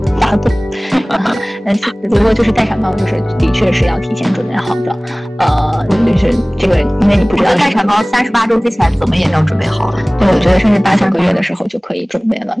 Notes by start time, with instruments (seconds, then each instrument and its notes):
0.02 tine electric piano G3 D4
0.07 analog synth bass G1, tine electric piano A4 F#5, kick, closed hi-hat
0.12 tine electric piano B4
0.47 clean electric guitar G4, kick, closed hi-hat, tambourine
0.90 snare, clap, closed hi-hat
1.32 clean electric guitar B4, closed hi-hat, tambourine
1.74 closed hi-hat
2.15 analog synth bass F#1, tine electric piano D4 B4, kick, closed hi-hat, tambourine
2.40 tine electric piano F#4 D5, closed hi-hat
2.58 analog synth bass G1, tine electric piano G4 E5, snare, clap, closed hi-hat
2.84 tine electric piano A4 F#5
2.98 analog synth bass A1, tine electric piano B4 G5, closed hi-hat, tambourine
3.26 tine electric piano A4 F#5
3.36 tine electric piano B2 B3, closed hi-hat
3.40 analog synth bass B1, tine electric piano F#4 A4, kick
3.46 tine electric piano D5
3.80 clean electric guitar A4, kick, closed hi-hat, tambourine
4.23 snare, clap, closed hi-hat
4.65 clean electric guitar F#4, closed hi-hat, tambourine
5.07 closed hi-hat
5.48 analog synth bass A1, kick, closed hi-hat, tambourine
5.73 closed hi-hat
5.88 analog synth bass G#1, tine electric piano G#3 D#4 G4, closed hi-hat
5.92 tine electric piano A#4 C5, snare, clap
6.16 kick
6.32 analog synth bass F1, closed hi-hat, tambourine
6.69 tine electric piano G3 D4
6.73 analog synth bass G1, tine electric piano A4 F#5, kick, closed hi-hat
6.80 tine electric piano B4
7.14 clean electric guitar G4, kick, closed hi-hat, tambourine
7.57 snare, clap, closed hi-hat
7.98 clean electric guitar B4, closed hi-hat, tambourine
8.41 closed hi-hat
8.82 analog synth bass F#1, kick, closed hi-hat, tambourine
9.07 closed hi-hat
9.24 analog synth bass G1, snare, clap, closed hi-hat
9.50 tine electric piano G4 E5
9.65 analog synth bass A1, tine electric piano F#4 D5, closed hi-hat, tambourine
9.93 tine electric piano D4 B4
10.03 tine electric piano B2 B3, kick, closed hi-hat
10.07 analog synth bass B1, tine electric piano F#4 A4
10.14 tine electric piano C5
10.20 tine electric piano D5
10.47 clean electric guitar A4, kick, closed hi-hat, tambourine
10.75 closed hi-hat
10.90 snare, clap, closed hi-hat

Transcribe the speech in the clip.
发动，但是不过就是待产包，就是的确是要提前准备好的。呃，就是这个，因为你不知道待产包三十八周之前怎么也要准备好了。对，我觉得甚至八九个月的时候就可以准备了。